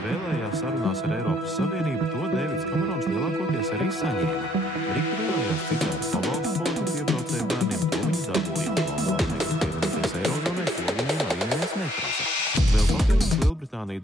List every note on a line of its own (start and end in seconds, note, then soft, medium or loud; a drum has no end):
0.00 11.73 E4 medium
0.00 11.73 B4 medium
0.00 3.14 E5 medium
0.00 downlifter medium
0.10 0.13 G3 medium
0.10 closed hi-hat medium
0.21 closed hi-hat medium
0.32 0.38 E3 medium
0.32 closed hi-hat medium
0.53 0.57 E3 medium
0.53 closed hi-hat loud
0.64 closed hi-hat medium
0.74 closed hi-hat medium
0.85 0.87 G3 medium
0.95 closed hi-hat loud
1.06 1.12 E3 medium
1.06 closed hi-hat medium
1.16 closed hi-hat medium
1.27 1.31 E3 medium
1.37 closed hi-hat medium
1.48 closed hi-hat medium
1.58 1.61 G3 medium
1.58 closed hi-hat medium
1.80 1.86 E3 medium
1.80 closed hi-hat medium
1.90 closed hi-hat medium
2.01 2.05 E3 medium
2.01 closed hi-hat medium
2.22 closed hi-hat medium
2.33 2.35 G3 medium
2.33 closed hi-hat medium
2.43 closed hi-hat medium
2.43 riser medium
2.54 2.60 E3 medium
2.64 closed hi-hat medium
2.75 2.79 E3 medium
2.75 closed hi-hat medium
2.85 closed hi-hat medium
3.01 6.44 F#5 medium
3.06 3.09 G3 medium
3.06 closed hi-hat medium
3.17 closed hi-hat medium
3.27 3.34 E3 medium
3.27 closed hi-hat medium
3.49 3.53 E3 medium
3.49 closed hi-hat medium
3.59 closed hi-hat medium
3.70 closed hi-hat medium
3.80 3.83 G3 medium
3.91 closed hi-hat medium
4.02 4.08 E3 medium
4.02 closed hi-hat medium
4.12 closed hi-hat medium
4.23 4.27 E3 medium
4.33 closed hi-hat medium
4.44 closed hi-hat medium
4.54 4.57 G3 medium
4.54 closed hi-hat medium
4.75 4.82 E3 medium
4.75 closed hi-hat medium
4.86 closed hi-hat medium
4.96 5.01 E3 medium
4.96 closed hi-hat medium
5.18 closed hi-hat medium
5.28 5.31 G3 medium
5.28 closed hi-hat medium
5.39 closed hi-hat medium
5.49 5.56 E3 medium
5.60 closed hi-hat medium
5.71 5.75 E3 medium
5.71 closed hi-hat medium
5.81 5.85 E3 medium
5.81 snare medium
5.81 closed hi-hat medium
5.81 mid tom medium
5.81 riser medium
5.92 closed hi-hat medium
6.02 open hi-hat loud
6.13 6.15 G3 medium
6.13 closed hi-hat medium
6.13 mid tom medium
6.23 snare soft
6.23 closed hi-hat medium
6.34 6.40 E3 medium
6.34 closed hi-hat medium
6.44 mid tom medium
6.44 open hi-hat medium
6.55 6.59 E3 medium
6.55 closed hi-hat medium
6.66 snare medium
6.66 closed hi-hat medium
6.76 closed hi-hat medium
6.76 mid tom medium
6.87 6.89 G3 medium
6.87 open hi-hat loud
6.97 closed hi-hat medium
7.08 7.14 E3 medium
7.08 snare medium
7.08 closed hi-hat medium
7.08 mid tom medium
7.18 closed hi-hat soft
7.29 7.33 E3 medium
7.29 open hi-hat medium
7.37 11.73 E5 medium
7.37 closed hi-hat medium
7.37 mid tom medium
7.50 snare medium
7.50 closed hi-hat medium
7.61 7.63 G3 medium
7.61 closed hi-hat medium
7.71 mid tom medium
7.71 open hi-hat loud
7.82 7.88 E3 medium
7.82 closed hi-hat medium
7.92 snare medium
7.92 closed hi-hat medium
8.03 8.07 E3 medium
8.03 closed hi-hat medium
8.03 mid tom medium
8.13 open hi-hat loud
8.24 closed hi-hat medium
8.34 8.37 G3 medium
8.34 snare medium
8.34 closed hi-hat medium
8.34 mid tom medium
8.45 closed hi-hat medium
8.55 8.62 E3 medium
8.55 open hi-hat loud
8.66 closed hi-hat medium
8.66 mid tom medium
8.77 8.81 E3 medium
8.77 snare medium
8.77 closed hi-hat medium
8.87 closed hi-hat medium
8.98 mid tom medium
8.98 open hi-hat medium
9.08 9.11 G3 medium
9.08 closed hi-hat medium
9.19 kick loud
9.19 snare medium
9.19 closed hi-hat medium
9.30 9.36 E3 medium
9.30 closed hi-hat medium
9.30 mid tom medium
9.40 snare medium
9.40 open hi-hat loud
9.51 9.55 E3 medium
9.51 closed hi-hat medium
9.61 kick loud
9.61 snare medium
9.61 closed hi-hat medium
9.61 mid tom medium
9.72 closed hi-hat medium
9.82 9.85 G3 medium
9.82 snare medium
9.82 open hi-hat loud
9.93 closed hi-hat medium
9.93 mid tom medium
10.04 10.10 E3 medium
10.04 kick loud
10.04 snare medium
10.04 closed hi-hat medium
10.14 closed hi-hat medium
10.25 10.29 E3 medium
10.25 snare medium
10.25 mid tom medium
10.25 open hi-hat loud
10.35 closed hi-hat medium
10.46 kick loud
10.46 snare medium
10.46 closed hi-hat medium
10.57 10.59 G3 medium
10.57 closed hi-hat medium
10.57 mid tom medium
10.67 snare medium
10.67 open hi-hat loud
10.78 10.84 E3 medium
10.78 closed hi-hat medium
10.88 kick loud
10.88 snare medium
10.88 closed hi-hat medium
10.88 mid tom medium
10.99 11.03 E3 medium
10.99 snare medium
10.99 closed hi-hat medium
11.09 snare loud
11.09 open hi-hat loud
11.20 snare medium
11.20 closed hi-hat medium
11.20 mid tom medium
11.30 11.33 G3 medium
11.30 kick loud
11.30 snare medium
11.30 closed hi-hat medium
11.41 snare medium
11.41 closed hi-hat medium
11.51 11.58 E3 medium
11.51 snare loud
11.51 mid tom medium
11.51 open hi-hat loud
11.62 snare medium
11.62 closed hi-hat medium
11.73 11.77 E3 medium
11.73 reverse cymbal medium
12.04 12.08 F#3 medium
12.25 12.32 E3 loud
12.47 12.51 E3 medium
12.57 12.60 E3 medium
12.57 kick loud
12.57 closed hi-hat medium
12.57 mid tom medium
12.57 ride medium
12.57 tambourine soft
12.57 crash loud
12.57 sub drop medium
12.68 12.78 E1 medium
12.68 snare soft
12.68 closed hi-hat medium
12.78 12.89 E1 loud
12.78 closed hi-hat medium
12.78 open hi-hat loud
12.78 tambourine medium
12.89 12.93 E3 medium
12.89 closed hi-hat medium
12.89 mid tom medium
12.89 tambourine soft
12.99 kick loud
12.99 snare loud
12.99 closed hi-hat medium
12.99 ride medium
12.99 tambourine soft
13.10 13.20 E1 medium
13.10 13.14 G3 loud
13.10 closed hi-hat medium
13.10 closed hi-hat soft
13.21 13.31 E1 loud
13.21 closed hi-hat medium
13.21 mid tom medium
13.21 open hi-hat loud
13.21 tambourine medium
13.31 13.34 E3 medium
13.31 snare medium
13.31 closed hi-hat medium
13.31 tambourine soft
13.42 kick loud
13.42 closed hi-hat medium
13.42 ride medium
13.42 tambourine soft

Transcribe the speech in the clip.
vēlējās sarunās ar Eiropas Savienību, to Deivids Kamerons lielākoties arī saņēma. Briti vēlējās citādu pabalstu politiku iebraucēju bērniem, to viņi dabūja. Londona negrib pievienoties Eirozonai, to viņiem arī neviens neprasa. Vēl papildus Lielbritānija